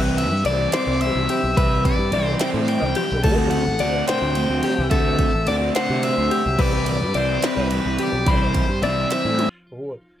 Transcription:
Already playing: C2 E3 G3 C4 E4 B4
0.18 E5, ride
0.31 G2
0.45 C2 E3 G3 C4 E4 D5, ride
0.72 E3 G3 C4 E4 C5 D5, snare, ride
0.87 C2
1.01 E3 G3 C4 E4 E5, ride
1.16 C2
1.29 G4, ride
1.44 B1
1.57 C2 E3 G3 C4 E4 B4 E5, kick, ride
1.85 D5, kick, ride
1.98 G2
2.12 C2 E3 G3 C4 E4 D5, ride
2.25 C5
2.39 E3 G3 C4 E4 C5 G5, snare, ride
2.54 A2
2.68 E3 G3 C4 E4 G5, ride
2.82 C2
2.95 G4, ride
3.12 B1
3.24 D2 D3 A3 C4 F#4 A4 A5, kick, crash
3.50 F#5, ride
3.66 A1
3.79 D2 D3 A3 C4 F#4 D5, ride
4.07 D3 A3 C4 F#4 C5 G5, snare, ride
4.22 D2
4.35 D3 A3 C4 F#4, ride
4.50 D2
4.63 G4, ride
4.79 C2
4.90 D2 D3 A3 C4 F#4 A4 E5, kick, ride
5.19 kick, ride
5.34 A1
5.47 D2 D3 A3 C4 F#4 D5, ride
5.75 D3 A3 C4 F#4 C5 F#5, snare, ride
5.90 C3
6.03 D3 A3 C4 F#4 E5, ride
6.18 D2
6.31 G4, ride
6.46 C2
6.58 C2 E3 G3 C4 E4 B4 D5, kick, crash
6.86 D5, ride
7.01 G2
7.14 C2 E3 G3 C4 E4 C5 D5, ride
7.42 E3 G3 C4 E4 B4, snare, ride
7.57 C2
7.71 E3 G3 C4 E4, ride
7.86 C2
7.99 G4, ride
8.03 D5
8.13 B1
8.26 C2 E3 G3 C4 E4 C5 B5, kick, ride
8.54 kick, ride
8.69 G2
8.82 C2 E3 G3 C4 E4 D5 E5, ride
9.10 E3 G3 C4 E4 C5 E5, snare, ride
9.25 A2
9.39 E3 G3 C4 E4, high tom, ride

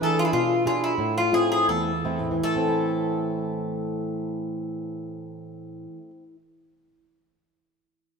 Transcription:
Already playing: E3
0.01 D4 G#4 A4 E5
0.19 F4
0.25 E4
0.33 B2 F4
0.66 D4 E4 F4 G#4
0.84 E4
0.98 A2
1.18 F4
1.33 A3 C4 E4 G#4
1.52 G#4
1.68 E2 A4
2.05 A3 C4 E4
2.19 A2
2.31 E3
2.44 A3 A4
2.56 C4
2.69 E4

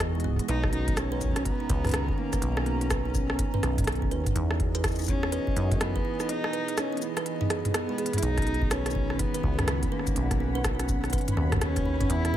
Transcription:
Already playing: E2 B2 E3 F#4 G#4 D#5
0.00 E4, cross-stick, closed hi-hat
0.15 G#3
0.20 closed hi-hat
0.24 G#2 B3, kick
0.27 kick
0.30 kick
0.33 kick
0.36 G#3, kick, closed hi-hat
0.48 B1 D#3 D#4 B4, closed hi-hat
0.64 kick, cross-stick
0.73 C#4 D#4, closed hi-hat
0.85 B3 A#5, kick, closed hi-hat
0.97 C#4 D#4, cross-stick, closed hi-hat, cabasa
1.12 B4
1.18 C#4 D#4, kick, closed hi-hat, cabasa
1.25 kick
1.29 kick
1.32 C#4, kick, cross-stick, closed hi-hat
1.45 B3, kick, closed hi-hat
1.60 D#4
1.69 C#2 B4, kick, closed hi-hat
1.84 D#4, cross-stick, closed hi-hat, mid tom
1.87 closed hi-hat
1.89 closed hi-hat
1.91 C#4, cross-stick, closed hi-hat
1.94 closed hi-hat
2.09 B3, kick
2.18 A#3 D#4
2.33 B4, kick, cross-stick, closed hi-hat, cabasa
2.42 B1 D#4, closed hi-hat
2.57 C#4, cross-stick
2.66 B3, closed hi-hat
2.81 D#4, closed hi-hat
2.90 B4, kick, cross-stick, closed hi-hat, cabasa
3.05 D#4
3.15 C#4, kick, cabasa
3.30 B3, cross-stick
3.39 D#4, kick, closed hi-hat
3.54 B4, mid tom
3.63 B1 D#4, cross-stick, closed hi-hat
3.78 C#4, kick, closed hi-hat, mid tom
3.84 B3, cross-stick, closed hi-hat
3.87 closed hi-hat
3.92 closed hi-hat
3.95 closed hi-hat
4.02 D#4, kick
4.11 D#2 B4, closed hi-hat
4.26 D#4, kick, closed hi-hat, mid tom
4.35 E2 E3 D#4, closed hi-hat
4.48 B3 D#5, cross-stick
4.60 E4, kick, closed hi-hat
4.64 G#4
4.75 B4, closed hi-hat
4.84 E4, kick, cross-stick, closed hi-hat, cabasa
4.88 cabasa
4.91 cabasa
4.95 D#4, cabasa
4.99 cabasa
5.01 cabasa
5.04 cabasa
5.06 B3, kick, closed hi-hat, cabasa
5.08 C#4, cabasa
5.23 E4, cross-stick
5.32 B4, closed hi-hat
5.47 E4, kick
5.56 F#2 D#4, closed hi-hat
5.71 B3, kick, closed hi-hat, mid tom
5.81 B3 E4, cross-stick, closed hi-hat
5.96 B4, kick
6.05 E4
6.20 D#4, cross-stick, cabasa
6.29 B3 D#4, closed hi-hat
6.44 E4, cross-stick
6.53 B4, closed hi-hat
6.68 E4, closed hi-hat
6.77 C#4 D#4, cross-stick, closed hi-hat, cabasa
6.93 B3
6.97 closed hi-hat
7.02 B3 E4, cabasa
7.17 B4, cross-stick, closed hi-hat
7.26 E4, closed hi-hat
7.41 D#4, mid tom
7.50 G#4, cross-stick, closed hi-hat
7.65 E4, closed hi-hat, mid tom
7.74 B3, cross-stick, closed hi-hat
7.89 G#3
7.98 G#4, closed hi-hat
8.06 closed hi-hat
8.13 G#3 E4, closed hi-hat, mid tom
8.18 closed hi-hat
8.22 B1 D#3 C#4 D#4 B5, closed hi-hat
8.38 C#4, kick, cross-stick, closed hi-hat
8.42 B2, closed hi-hat
8.47 B3, closed hi-hat
8.54 C#4, closed hi-hat
8.62 D#4, kick
8.71 C#4 B4, cross-stick, closed hi-hat, cabasa
8.86 D#4, cross-stick, closed hi-hat
8.90 F#4, cabasa
8.95 C#4, kick
9.10 B3, cross-stick
9.19 B3 D#4, kick, closed hi-hat
9.34 B4, closed hi-hat
9.44 C#2 D#4, kick
9.55 C#4 F#5, cross-stick, closed hi-hat, mid tom
9.68 B3, cross-stick, closed hi-hat
9.83 D#4, kick, closed hi-hat
9.92 A#3 B4
9.99 cross-stick
10.07 D#4, kick, closed hi-hat, cabasa
10.16 B1 C#4, closed hi-hat
10.31 B3, kick, cross-stick, closed hi-hat
10.40 D#4
10.55 B4
10.64 kick, cross-stick, closed hi-hat, cabasa
10.79 C#4, cross-stick, closed hi-hat
10.89 B3, kick, cabasa
11.04 D#4, cross-stick, closed hi-hat
11.10 B4, kick, closed hi-hat
11.13 closed hi-hat
11.18 closed hi-hat
11.21 closed hi-hat
11.28 D#4, closed hi-hat, mid tom
11.37 D#2 C#4, cross-stick
11.52 B3, kick, cross-stick, closed hi-hat, mid tom
11.54 kick
11.56 kick
11.58 kick
11.60 C#4 D#4, kick, cross-stick, closed hi-hat
11.76 B4, kick, cross-stick, closed hi-hat
11.79 kick
11.81 kick
11.83 D#4, kick
11.86 kick
11.89 kick
11.93 kick
11.97 C#4, kick
12.01 kick, closed hi-hat, mid tom
12.10 E2 E3 B3 E4, closed hi-hat
12.25 E4, cross-stick, closed hi-hat

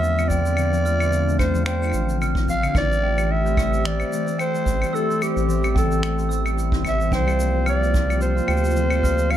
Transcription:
Already playing: E2 D3 F3 A3 C4 F4 E5
0.02 D4, shaker
0.18 C4, claves, shaker
0.28 F3 D5 G5, kick, shaker
0.46 F3, shaker
0.57 D3 D4, claves, shaker
0.73 F3, shaker
0.85 A3 F6, shaker
1.00 C4, claves, shaker
1.12 A3, shaker
1.27 F3, shaker
1.39 D3 C5, kick, claves, shaker
1.54 F3, shaker
1.65 D4 C5 G5, finger snap, shaker
1.82 C4, claves, shaker
1.83 claves
1.88 claves
1.90 claves
1.92 A1 F4, claves, shaker
2.09 D3, shaker
2.21 D3 F6, claves, shaker
2.35 D3, kick, shaker
2.48 F3 F5, kick, shaker
2.63 D3, claves, shaker
2.75 A1 A3 G4 C5 D5, kick, claves, shaker
2.90 G3, shaker
3.02 E3 G5
3.17 G3, claves, shaker
3.30 E4 E5
3.45 C4, shaker
3.57 G3 E6, kick, claves, shaker
3.72 G3, shaker
3.84 E3 D5, finger snap, shaker
4.00 G3, claves, shaker
4.12 A3, shaker
4.27 C4, shaker
4.39 A3 C5 G5, claves, shaker
4.55 G3, shaker
4.66 A1 E3, kick, shaker
4.82 G3, claves, shaker
4.93 E4 A4 E6, shaker
5.09 C4, shaker
5.21 G3 G4, claves, shaker
5.36 A1 G3, shaker
5.48 E3, shaker
5.64 G3, claves, shaker
5.75 A3 A4 G5, kick, shaker
5.90 C4, shaker
6.02 A3, finger snap, claves, shaker
6.18 G3, shaker
6.29 E3 E6, shaker
6.45 G3, claves, shaker
6.57 E4, shaker
6.72 C4, kick, shaker
6.84 G3, kick, claves, shaker
6.88 E5
6.99 G3, shaker
7.11 C2 C3 F3 A#3 F4 C5 G5, kick, shaker
7.26 G3, claves, shaker
7.38 A#3, shaker
7.53 C4
7.65 A#3 D5 F6, claves, shaker
7.81 G3, shaker
7.93 F3, kick, shaker
8.08 G3, claves, shaker
8.20 F4 C5, shaker
8.36 C4, shaker
8.48 D2 G3 G5, claves, shaker
8.57 shaker
8.63 G3, shaker
8.70 shaker
8.76 F3, shaker
8.90 G3, claves, shaker
9.02 A#3 F6, kick, shaker
9.17 C4, shaker
9.29 A#3 F5, claves, shaker

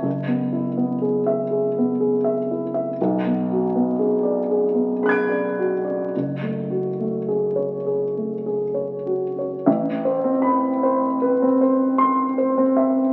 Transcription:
0.02 F#1
0.27 B3
0.53 E4
0.77 B3
1.02 G#4
1.26 E5
1.51 G#4
1.78 B3
2.00 G#4
2.24 E5
2.51 E4
2.74 E5
3.01 B1
3.26 B3
3.51 F#4
3.75 B3
3.99 G#4
4.23 D5
4.51 G#4
4.75 B3
5.03 G#4 B5 F#6
5.09 G#6 D7
5.29 D5
5.59 F#4
5.85 D5
6.16 F#1
6.42 A3
6.70 F#4
7.00 A3
7.28 G#4
7.56 C#5
7.86 G#4
8.17 A3
8.46 G#4
8.74 C#5
9.06 F#4
9.39 C#5
9.66 A1 E5
10.05 C5
10.24 C4
10.42 B5
10.83 C5
11.22 B4
11.42 C4
11.61 C5
11.98 C6
12.38 C5
12.58 C4
12.77 E5

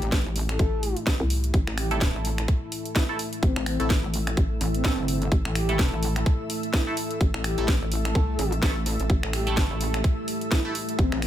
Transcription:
Already playing: A3 E4 G4
0.02 A1, closed hi-hat
0.12 kick, snare, closed hi-hat
0.26 A1
0.36 open hi-hat
0.49 A4, finger snap, closed hi-hat
0.59 A1, kick, closed hi-hat
0.83 open hi-hat
0.97 closed hi-hat
1.07 kick, snare, closed hi-hat
1.20 C2
1.30 open hi-hat
1.44 closed hi-hat
1.54 A1 A3 A4, kick, closed hi-hat
1.67 A1 E5, finger snap
1.72 A4
1.77 G4, finger snap, open hi-hat
1.91 A3 E4 A4, closed hi-hat
2.01 kick, snare, closed hi-hat
2.15 A1
2.25 open hi-hat
2.38 finger snap, closed hi-hat
2.48 kick, closed hi-hat
2.72 open hi-hat
2.77 E6
2.85 closed hi-hat
2.95 E4, kick, snare, closed hi-hat
3.09 A3 E4 A4
3.19 open hi-hat
3.33 closed hi-hat
3.43 A1 C4, kick, closed hi-hat
3.56 A1, finger snap
3.66 C4, finger snap, open hi-hat
3.80 A1 A3 E4 A4, closed hi-hat
3.90 kick, snare, closed hi-hat
4.03 A1
4.14 open hi-hat
4.27 finger snap, closed hi-hat
4.37 A1, kick, closed hi-hat
4.61 A1, open hi-hat
4.74 C4, closed hi-hat
4.84 A3 E4 A4, kick, snare, closed hi-hat
4.98 G1
5.08 open hi-hat
5.22 closed hi-hat
5.32 A1, kick, closed hi-hat
5.45 A1, finger snap
5.55 G4, finger snap, open hi-hat
5.69 A3 E4 A4, closed hi-hat
5.79 kick, snare, closed hi-hat
5.92 A1
6.03 open hi-hat
6.16 finger snap, closed hi-hat
6.26 kick, closed hi-hat
6.50 open hi-hat
6.63 closed hi-hat
6.73 E4, kick, snare, closed hi-hat
6.87 A3 E4 A4
6.97 open hi-hat
7.11 closed hi-hat
7.21 A1, kick, closed hi-hat
7.34 A1, finger snap
7.44 G4, finger snap, open hi-hat
7.58 A1 A3 E4 A4, closed hi-hat
7.68 kick, snare, closed hi-hat
7.81 A1
7.92 open hi-hat
8.05 A4, finger snap, closed hi-hat
8.15 C2, kick, closed hi-hat
8.39 A1, open hi-hat
8.52 closed hi-hat
8.62 A1 A3 E4 A4, kick, snare, closed hi-hat
8.86 open hi-hat
9.00 A1, closed hi-hat
9.10 A1 G4, kick, closed hi-hat
9.23 A1, finger snap
9.33 G4, finger snap, open hi-hat
9.47 A3 E4 A4, closed hi-hat
9.57 kick, snare, closed hi-hat
9.70 A1
9.81 open hi-hat
9.94 finger snap, closed hi-hat
10.04 kick, closed hi-hat
10.28 open hi-hat
10.41 closed hi-hat
10.51 E4, kick, snare, closed hi-hat
10.65 A3 E4 A4
10.75 open hi-hat
10.89 closed hi-hat
10.99 A1 C4, kick, closed hi-hat
11.12 A1, finger snap
11.22 C4, finger snap, open hi-hat

